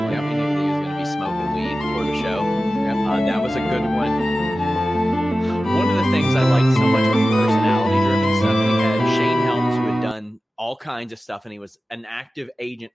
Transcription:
Already playing: cello A2, viola E4, violin E5
0.08 cello D3, viola D4, violin D5 F5
0.68 violin A5
0.87 violin G5
1.26 cello D2, viola F3, violin A4 A5
1.45 viola A3
1.61 viola D4, violin A#5
1.80 viola F4, violin C6
1.98 violin D6
2.03 viola D4
2.20 viola A3
2.37 cello C#2, viola E3, violin A5
2.57 viola A3
2.75 viola C#4
2.93 viola E4, violin A5
3.11 viola C#4, violin E5
3.30 viola A3
3.48 cello D2, viola D3, violin A4 F5
3.65 viola F3
3.84 viola A3, violin G5
4.02 viola D4, violin A5
4.20 viola A3, violin A#5
4.39 viola F3
4.57 cello F2, viola D3, violin A5
4.76 viola F3
4.95 viola A3
5.12 viola D4
5.31 viola A3
5.49 viola F3
5.65 cello G2, viola B3, violin G4 B5
5.83 viola D4, violin B4
6.01 viola B3, violin G4 C6
6.20 cello C3, viola C4, violin G4 D6
6.40 viola E4, violin C5 E6
6.57 viola C4, violin G4
6.76 cello A2, viola C4, violin A4 C6
6.94 viola E4, violin C5
7.13 viola C4, violin A4 D6
7.31 viola F#4, violin B4 D#6
7.49 viola D#4, violin A4 A5
7.67 viola F#4, violin B4
7.86 cello G2, viola E4, violin B4 B5
8.23 violin C6
8.41 cello A2, viola E4, violin C5 D6
8.79 violin C6
8.99 cello B2, viola E4, violin G4 B5
9.56 cello B2, viola D#4, violin F#4

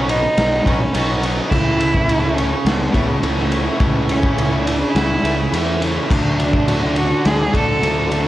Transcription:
Already playing: fingered electric bass B1, distorted electric guitar B2, cello C#4, string section D#4 B4 F#5 B5
0.06 distorted electric guitar F#3 B3 D#4, cello D#4, ride
0.10 distorted electric guitar F#4
0.23 muted distorted electric guitar stroke
0.37 fingered electric bass B1, snare, ride
0.65 fingered electric bass B1, distorted electric guitar F#3 B3 D#4 F#4, cello C#4, kick, ride
0.80 muted distorted electric guitar stroke
0.93 fingered electric bass B1, distorted electric guitar B2 F#3 B3 D#4 F#4, ride
1.21 distorted electric guitar F#3 B3 D#4 F#4, ride
1.37 distorted electric guitar B3 D#4 F#4
1.49 fingered electric bass C#2, distorted electric guitar C#3 E3, cello E4, string section E4 C#5 A5 C#6, kick, crash
1.53 distorted electric guitar A3 E4
1.80 ride
1.92 distorted electric guitar E3 A3 E4, kick
2.07 fingered electric bass C#2, distorted electric guitar C#3 E3 A3 E4, ride
2.21 distorted electric guitar E3 A3 E4
2.36 distorted electric guitar C#3 E3 A3 E4, cello C#4, ride
2.51 muted distorted electric guitar stroke
2.65 fingered electric bass C#2, cello B3, snare, ride
2.92 fingered electric bass C#2, distorted electric guitar C#3 E3 A3 E4, kick, ride
3.08 muted distorted electric guitar stroke
3.20 fingered electric bass C#2, distorted electric guitar C#3 E3 A3 E4, cello A3, ride
3.38 snare
3.49 distorted electric guitar C#3 E3 A3 E4, ride
3.64 distorted electric guitar E3 A3 E4
3.77 fingered electric bass C#2, distorted electric guitar C#3 E3 A3 E4, kick, ride
3.82 string section G#5
4.09 cello C#4, ride
4.21 distorted electric guitar E3 A3 E4, kick
4.36 fingered electric bass C#2, distorted electric guitar C#3 E3 A3 E4, ride
4.50 distorted electric guitar E3 A3 E4
4.62 distorted electric guitar C#3 E3, cello D4
4.67 distorted electric guitar A3 E4, ride
4.79 muted distorted electric guitar stroke
4.91 cello E4
4.95 fingered electric bass C#2, snare, ride
5.22 fingered electric bass C#2, distorted electric guitar C#3 E3 A3 E4, ride
5.37 muted distorted electric guitar stroke
5.51 fingered electric bass E2, distorted electric guitar C#3 E3 A3 E4, ride
5.80 distorted electric guitar C#3 E3 A3 E4, ride
5.94 distorted electric guitar E3 A3 E4
6.08 fingered electric bass D2, distorted electric guitar D3 F#3 A3 D4, string section F#4 D5 A5 D6, kick, crash
6.40 cello D4, ride
6.51 distorted electric guitar F#3 A3 D4, kick
6.65 fingered electric bass D2, distorted electric guitar D3 F#3 A3 D4, ride
6.81 distorted electric guitar F#3 A3 D4
6.94 distorted electric guitar D3 F#3 A3 D4, cello F#4, ride
7.10 muted distorted electric guitar stroke
7.25 fingered electric bass D2, cello G#4, snare, ride
7.51 fingered electric bass D2, distorted electric guitar D3 F#3 A3 D4, kick, ride
7.57 cello A4
7.67 muted distorted electric guitar stroke
7.80 fingered electric bass D2, distorted electric guitar D3 F#3 A3, ride
7.84 distorted electric guitar D4
8.08 distorted electric guitar D3 F#3 A3 D4, ride
8.22 distorted electric guitar A3 D4

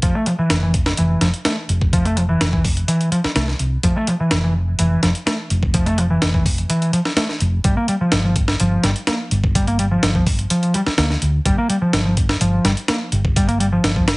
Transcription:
0.02 fingered electric bass F1, picked electric bass F3, kick, closed hi-hat
0.15 picked electric bass A3
0.26 picked electric bass F3, closed hi-hat
0.39 picked electric bass E3
0.50 fingered electric bass F1, snare, closed hi-hat
0.63 picked electric bass E3
0.74 kick, closed hi-hat
0.86 snare
0.97 fingered electric bass F1, picked electric bass E3, closed hi-hat
1.21 fingered electric bass F1, picked electric bass F3, snare, closed hi-hat
1.34 closed hi-hat
1.45 picked electric bass A3, snare, closed hi-hat
1.69 fingered electric bass F1, closed hi-hat
1.81 kick
1.93 picked electric bass F3, kick, closed hi-hat
2.05 picked electric bass A3, closed hi-hat
2.17 picked electric bass F3, closed hi-hat
2.29 picked electric bass E3
2.41 fingered electric bass F1, snare, closed hi-hat
2.53 picked electric bass E3, kick
2.65 kick, open hi-hat
2.77 closed hi-hat
2.88 picked electric bass E3, closed hi-hat
3.01 closed hi-hat
3.12 picked electric bass F3, closed hi-hat
3.24 muted fingered electric bass stroke, snare
3.36 fingered electric bass C2, picked electric bass A3, snare, closed hi-hat
3.48 snare
3.59 fingered electric bass C2, closed hi-hat
3.83 fingered electric bass F1, picked electric bass F3, kick, closed hi-hat
3.96 picked electric bass A3
4.07 picked electric bass F3, closed hi-hat
4.20 picked electric bass E3
4.31 fingered electric bass F1, snare, closed hi-hat
4.44 picked electric bass E3
4.79 fingered electric bass F1, picked electric bass E3, closed hi-hat
5.03 fingered electric bass F1, picked electric bass F3, snare, closed hi-hat
5.15 closed hi-hat
5.26 picked electric bass A3, snare, closed hi-hat
5.50 fingered electric bass F1, closed hi-hat
5.63 kick
5.74 picked electric bass F3, kick, closed hi-hat
5.86 picked electric bass A3, closed hi-hat
5.98 picked electric bass F3, closed hi-hat
6.10 picked electric bass E3
6.22 fingered electric bass F1, snare, closed hi-hat
6.34 picked electric bass E3, kick
6.46 kick, open hi-hat
6.58 closed hi-hat
6.70 picked electric bass E3, closed hi-hat
6.82 closed hi-hat
6.93 picked electric bass F3, closed hi-hat
7.05 snare
7.17 picked electric bass A3, snare, closed hi-hat
7.29 snare
7.40 fingered electric bass F1, closed hi-hat
7.64 fingered electric bass G1, picked electric bass G3, kick, closed hi-hat
7.77 picked electric bass A#3
7.88 picked electric bass G3, closed hi-hat
8.01 picked electric bass F3
8.12 fingered electric bass G1, snare, closed hi-hat
8.25 picked electric bass F3
8.36 kick, closed hi-hat
8.48 snare
8.60 fingered electric bass G1, picked electric bass F3, closed hi-hat
8.83 fingered electric bass G1, picked electric bass G3, snare, closed hi-hat
8.96 closed hi-hat
9.07 picked electric bass A#3, snare, closed hi-hat
9.31 fingered electric bass G1, closed hi-hat
9.44 kick
9.55 picked electric bass G3, kick, closed hi-hat
9.67 picked electric bass A#3, closed hi-hat
9.79 picked electric bass G3, closed hi-hat
9.91 picked electric bass F3
10.03 fingered electric bass G1, snare, closed hi-hat
10.15 picked electric bass F3, kick
10.27 kick, open hi-hat
10.39 closed hi-hat
10.50 picked electric bass F3, closed hi-hat
10.63 closed hi-hat
10.74 picked electric bass G3, closed hi-hat
10.87 muted fingered electric bass stroke, snare
10.98 fingered electric bass D2, picked electric bass A#3, snare, closed hi-hat
11.10 snare
11.22 fingered electric bass D2, closed hi-hat
11.45 fingered electric bass G1, picked electric bass G3, kick, closed hi-hat
11.58 picked electric bass A#3
11.70 picked electric bass G3, closed hi-hat
11.82 picked electric bass F3
11.93 fingered electric bass G1, snare, closed hi-hat
12.05 picked electric bass F3
12.17 kick, closed hi-hat
12.29 snare
12.41 fingered electric bass G1, picked electric bass F3, closed hi-hat
12.65 fingered electric bass G1, picked electric bass G3, snare, closed hi-hat
12.77 closed hi-hat
12.88 picked electric bass A#3, snare, closed hi-hat
13.12 fingered electric bass G1, closed hi-hat
13.25 kick
13.36 picked electric bass G3, kick, closed hi-hat
13.48 picked electric bass A#3, closed hi-hat
13.60 picked electric bass G3, closed hi-hat
13.72 picked electric bass F3
13.84 fingered electric bass G1, snare, closed hi-hat
13.96 picked electric bass F3, kick
14.08 snare, closed hi-hat

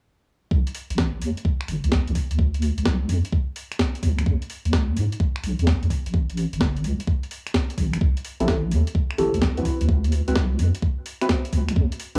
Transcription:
0.51 wobble bass C2, kick
0.67 closed hi-hat
0.75 open hi-hat
0.90 wobble bass A1, closed hi-hat
0.98 kick, snare
1.22 wobble bass E2, open hi-hat
1.37 closed hi-hat
1.45 kick
1.61 finger snap
1.68 wobble bass G1, finger snap, open hi-hat
1.84 wobble bass C2, closed hi-hat
1.92 kick, snare
2.07 wobble bass C2, closed hi-hat
2.15 kick, open hi-hat
2.31 wobble bass D2, closed hi-hat
2.39 kick
2.54 closed hi-hat
2.62 open hi-hat
2.78 wobble bass C2, closed hi-hat
2.85 kick, snare
3.09 wobble bass F#2, open hi-hat
3.25 closed hi-hat
3.33 kick
3.56 open hi-hat
3.72 finger snap, closed hi-hat
3.79 kick, snare
3.95 closed hi-hat
4.03 wobble bass D2, kick, open hi-hat
4.18 wobble bass C2, finger snap, closed hi-hat
4.26 wobble bass E2, kick
4.42 closed hi-hat
4.50 open hi-hat
4.65 wobble bass D2, closed hi-hat
4.73 kick, snare
4.97 wobble bass A2, open hi-hat
5.12 closed hi-hat
5.20 kick
5.36 finger snap
5.43 wobble bass B1, finger snap, open hi-hat
5.59 wobble bass E2, closed hi-hat
5.67 kick, snare
5.82 wobble bass E2, closed hi-hat
5.90 kick, open hi-hat
6.06 wobble bass A1, closed hi-hat
6.14 kick
6.30 closed hi-hat
6.37 open hi-hat
6.53 wobble bass G1, closed hi-hat
6.61 kick, snare
6.76 closed hi-hat
6.84 wobble bass D2, open hi-hat
7.00 closed hi-hat
7.07 kick
7.23 closed hi-hat
7.31 open hi-hat
7.47 finger snap, closed hi-hat
7.54 kick, snare
7.70 closed hi-hat
7.78 wobble bass A1, kick, open hi-hat
7.93 wobble bass G1, finger snap, closed hi-hat
8.01 wobble bass C2, kick
8.17 closed hi-hat
8.25 open hi-hat
8.40 wobble bass A1, synth stab C4 E4 G4 A4, closed hi-hat
8.48 kick, snare
8.71 wobble bass E2, open hi-hat
8.87 closed hi-hat
8.95 kick
9.11 finger snap
9.18 wobble bass G1, synth stab C4 E4 G4 A4, finger snap, open hi-hat
9.34 wobble bass C2, closed hi-hat
9.42 kick, snare
9.57 wobble bass C2, synth stab C4 E4 F#4 B4, closed hi-hat
9.65 kick, open hi-hat
9.81 wobble bass D2, closed hi-hat
9.89 kick
10.04 closed hi-hat
10.12 open hi-hat
10.28 wobble bass C2, synth stab C4 E4 F#4 B4, closed hi-hat
10.36 kick, snare
10.59 wobble bass F#2, open hi-hat
10.75 closed hi-hat
10.82 kick
11.06 open hi-hat
11.21 synth stab C4 E4 F#4 B4, finger snap, closed hi-hat
11.29 kick, snare
11.45 closed hi-hat
11.53 wobble bass D2, kick, open hi-hat
11.68 wobble bass C2, finger snap, closed hi-hat
11.76 wobble bass E2, kick
11.92 closed hi-hat
12.00 open hi-hat

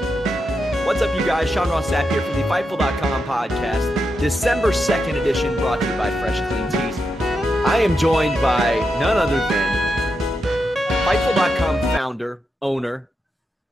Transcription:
Already playing: tonewheel organ F#3 B3 C#4, alto saxophone B4
0.01 sub bass G#1, upright piano C#4 F#4 B4, kick, closed hi-hat
0.25 upright piano C#4 F#4 B4, clean electric guitar F#4 B4 C#5, alto saxophone E5, snare, closed hi-hat
0.49 sub bass A#1, upright piano C#4 F#4 G#4, kick, closed hi-hat
0.58 alto saxophone D#5, snare
0.72 upright piano C#4 F#4 B4, alto saxophone C#5, kick, closed hi-hat
0.95 sub bass B1, upright piano C#4 F#4 C#5, kick, closed hi-hat
1.07 sub bass B1
1.18 sub bass F#1, upright piano C#4 F#4 B4, clean electric guitar F#4 B4 C#5, alto saxophone B4, snare, closed hi-hat
1.40 sub bass C#2, upright piano C#3 C#4 E4 G4, tonewheel organ E3 G#3 C#4, kick, closed hi-hat
1.47 upright piano G#4
1.54 snare
1.65 sub bass C#2, alto saxophone C#5, kick, closed hi-hat
1.88 sub bass E2, upright piano C#4 E4 G#4, kick, closed hi-hat
2.10 upright piano C#4 E4 G#4, clean electric guitar E4 G#4 C#5, snare, closed hi-hat
2.33 sub bass G#2, upright piano C#4 E4 G#4, kick, closed hi-hat
2.80 sub bass C#2, upright piano C#4 E4 G#4, clean electric guitar E4 G#4 C#5, kick, snare, crash
3.03 sub bass C#2, upright piano C#4 E4 G#4, clean electric guitar E4 G#4 C#5, kick, snare, crash
3.50 sub bass E1, tonewheel organ E3 G#3 B3, upright piano E3 B3 E4 G#4, alto saxophone F#4, kick, closed hi-hat
3.73 sub bass B1, upright piano B3 E4 B4, alto saxophone G#4, kick, closed hi-hat
3.95 sub bass B1, clean electric guitar B3 E4 G#4, upright piano B3 E4 G#4, snare, closed hi-hat
4.19 sub bass E2, upright piano B3 E4 G#4, kick, closed hi-hat
4.42 upright piano B3 E4 G#4, alto saxophone E5, kick, closed hi-hat
4.54 sub bass B1
4.65 sub bass B1, upright piano B3 E4 G#4, alto saxophone C#5, kick, closed hi-hat
4.88 sub bass G#1, clean electric guitar B3 E4 G#4, upright piano B3 E4 G#4, snare, closed hi-hat
5.12 sub bass E1, upright piano B3 E4 A#4, alto saxophone B4, kick, open hi-hat
5.23 snare
5.34 sub bass F#1, tonewheel organ F#3 A#3 C#4, upright piano C#4 F#4 A#4, alto saxophone A#4, kick, closed hi-hat
5.58 upright piano C#4 F#4 A#4, alto saxophone A#4, kick, closed hi-hat
5.69 sub bass F#1
5.80 sub bass G#1, upright piano C#4 F#4 A#4, clean electric guitar F#4 A#4 C#5, alto saxophone F#4, snare, closed hi-hat
6.04 upright piano C#4 F#4 A#4, kick, closed hi-hat
6.16 sub bass F#1
6.27 sub bass A#1, upright piano C#4 F#4 A#4, kick, closed hi-hat
6.50 sub bass F#1, upright piano C#4 F#4 A#4, kick, closed hi-hat
6.73 sub bass E1, upright piano C#4 F#4 G#4, clean electric guitar F#4 A#4 C#5, snare, closed hi-hat
6.97 sub bass D#1, upright piano C#4 F#4 A#4, kick, closed hi-hat
7.19 sub bass E1, tonewheel organ E3 G#3 B3, upright piano E3 E4 G#4 B4, alto saxophone F#4, string section B4 B5, kick, closed hi-hat
7.36 alto saxophone G4
7.43 sub bass B1, upright piano E4 G#4 B4, alto saxophone G#4, kick, closed hi-hat
7.66 sub bass B1, clean electric guitar B3 E4 G#4, upright piano E4 G#4 B4, snare, closed hi-hat
7.89 sub bass E2, upright piano E4 G#4 B4, kick, closed hi-hat
8.01 snare
8.13 upright piano E4 G#4 A#4, alto saxophone E5, kick, closed hi-hat
8.24 sub bass B1
8.35 sub bass B1, upright piano E4 G#4 B4, alto saxophone C#5, kick, closed hi-hat
8.58 sub bass G#1, clean electric guitar B3 E4 G#4, upright piano E4 G#4 B4, alto saxophone D#5, snare, closed hi-hat
8.80 sub bass D#1, upright piano E4 G#4 B4, alto saxophone E5, kick, open hi-hat
9.04 sub bass E1, upright piano E3 E4 G#4 B4, kick, closed hi-hat
9.27 upright piano E4 G#4 B4, kick, closed hi-hat
9.34 alto saxophone F#5
9.39 sub bass E1
9.50 sub bass F#1, clean electric guitar B3 E4 G#4, upright piano E4 G#4 B4, alto saxophone G#5, snare, closed hi-hat
9.73 upright piano E4 G#4 B4, kick, closed hi-hat
9.86 sub bass E1, snare
9.97 sub bass G#1, upright piano E4 G#4 B4, kick, closed hi-hat
10.20 sub bass E1, upright piano E4 G#4 B4, kick, closed hi-hat
10.43 alto saxophone B4, kick, crash
10.76 alto saxophone C#5
10.89 sub bass F#1, tonewheel organ F#3 A#3 C#4, upright piano C#4 F#4 A#4, string section F#4 F#5, alto saxophone C#5, kick, crash
11.13 upright piano C#4 F#4 A#4, kick, closed hi-hat
11.36 clean electric guitar C#4 F#4 A#4, upright piano C#4 F#4 A#4, alto saxophone C#5, snare, closed hi-hat
11.48 sub bass C#2
11.59 sub bass C#2, upright piano C#4 F#4 A#4, kick, closed hi-hat
11.67 alto saxophone D#5
11.82 sub bass B1, upright piano B2 D#4 F#4 B4, tonewheel organ B3 D#4, string section A#4 A#5, kick, closed hi-hat

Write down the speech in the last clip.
What's up, you guys? Sean Ross Sapp here for the Fightful.com podcast, December 2nd edition, brought to you by Fresh Clean Tees. I am joined by none other than Fightful.com founder, owner.